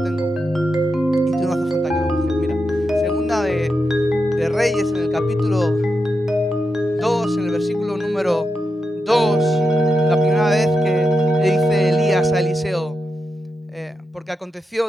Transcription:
Already playing: G#2 F5
0.00 F4
0.18 C5
0.36 D#3
0.55 F4
0.74 C5
0.94 C4
1.13 C5
1.33 F5
1.52 F4
1.71 C5
1.90 E2
2.10 D#4
2.30 G#4
2.49 G#3
2.69 G#4
2.89 D#5
3.09 D#4
3.29 G#4
3.50 B2
3.70 D#4
3.91 G#4
4.12 G#3
4.32 G#4
4.53 D#5
4.74 D#4
4.95 G#4
5.18 A#2
5.39 D#4
5.62 G#4
5.84 G#3
6.05 G#4
6.28 D#5
6.52 D#4
6.75 G#4
6.99 F3
7.24 D#4
7.49 G#4
7.75 G#3
8.00 G#4
8.28 D#5
8.55 D#4
8.83 G#4
9.10 D#3 A#3 F#4 A#4 D#5 F#5
9.16 D#3 A#3 F#4 A#4 D#5 F#5
9.23 F#4 A#4 D#5 F#5
9.27 D#3 A#3 F#5
9.32 D#3 F#4 A#4 D#5 F#5
9.36 A#3 D#5
9.40 A#3 F#4 A#4 F#5
9.45 D#3 F#4 D#5 F#5
9.49 A#3 A#4
9.53 D#3 F#4 A#4 D#5 F#5
9.60 D#3 A#3 F#4 D#5 F#5
9.65 A#4 F#5
9.69 D#3 A#3 F#4 A#4 D#5 F#5
9.77 D#3 A#3 F#4 A#4 D#5 F#5
9.83 A#3 F#4 D#5 F#5
9.88 D#3 F#4 A#4
9.92 A#3 A#4 D#5 F#5
9.97 D#3 F#4 D#5 F#5
10.02 D#3 A#3 A#4 F#5
10.07 F#4 A#4 D#5
10.11 D#3 A#3 F#4 D#5 F#5
10.17 D#3 A#3 A#4 D#5 F#5
10.21 F#4 A#4 F#5
10.28 D#3 A#3 F#4 A#4 D#5 F#5
10.35 A#3 F#4 A#4 D#5 F#5
10.40 D#3 A#3
10.44 F#4 A#4 D#5 F#5
10.49 D#3 A#3 F#4 D#5 F#5
10.55 D#3 F#4 A#4 F#5
10.59 A#3 D#5
10.64 D#3 F#4 A#4 D#5 F#5
10.69 A#3 A#4 F#5
10.74 D#3 A#3 F#4 D#5 F#5
10.80 F#4 A#4 D#5
10.84 D#3 A#3 A#4 F#5
10.89 F#4 D#5 F#5
10.94 D#3 A#3 F#4 A#4 D#5 F#5
11.02 D#3 A#3 F#4 A#4 D#5 F#5
11.11 D#3 A#3 F#4 A#4 D#5 F#5
11.17 D#3 A#3 F#4 A#4 D#5 F#5
11.23 F#4 D#5 F#5
11.27 D#3 A#3 A#4 F#5
11.34 A#3 F#4 A#4 D#5 F#5
11.39 D#3 F#4 A#4 D#5
11.43 A#3 F#5
11.48 D#3 F#4 A#4 D#5 F#5
11.53 A#3 F#4 D#5 F#5
11.57 D#3 A#4 F#5
11.63 D#3 A#3 F#4 D#5
11.67 A#3 F#4 A#4 D#5 F#5
11.73 D#3 A#4 D#5 F#5
11.78 A#3 F#4 F#5
11.83 D#3 A#3 F#4 A#4 D#5 F#5
11.91 D#3 F#4 A#4 D#5 F#5
11.95 A#3 A#4 F#5
11.99 D#3 F#4 D#5
12.04 A#3 A#4 D#5 F#5
12.09 D#3 A#3 F#4 F#5
12.14 F#4 A#4 D#5 F#5
12.19 D#3 A#3 A#4
12.23 F#4 D#5 F#5

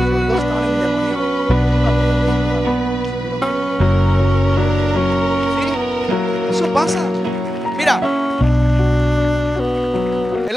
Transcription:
Already playing: B1 F#3 B3 D4 F#4 B4
0.00 B3
0.34 B2 F#3 B3 D4 F#4
0.39 D4
1.11 B3 F#4
1.15 C#4
1.50 B1 B2 F#3 B3 D4 F#4
1.88 B3
2.26 F#3 B3 D4 F#4
2.65 B2 F#3 B3 D4 F#4
3.41 B3 C#4 F#4
3.80 F#1 F#3 A#3 C#4 E4 A#4
4.20 F#3
4.56 F#3 A#3 D4 E4
4.95 F#3 A#3 C#4 E4
5.70 C#4 E4
5.75 B3
6.09 F#3 A#3 C#4 E4
6.13 A#3
6.49 F#3
6.87 F#3 A#3 C#4 E4
7.25 F#3 A#3 C#4 E4
7.65 A#5
7.83 F#5
8.02 A#3 C#4 E4 E5
8.41 B1 B2 D4
8.79 F#4
9.17 D4
9.56 B3 F#4
9.94 F#3
10.32 A#3 F#4

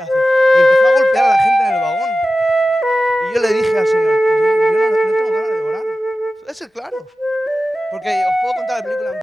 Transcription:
0.08 C5
1.16 G5
1.70 F5
2.24 E5
2.83 B4
3.40 A4
6.91 B4
7.19 C5
7.47 D5
7.75 E5
8.03 F#5
8.57 E5
8.85 C5
9.12 D#5

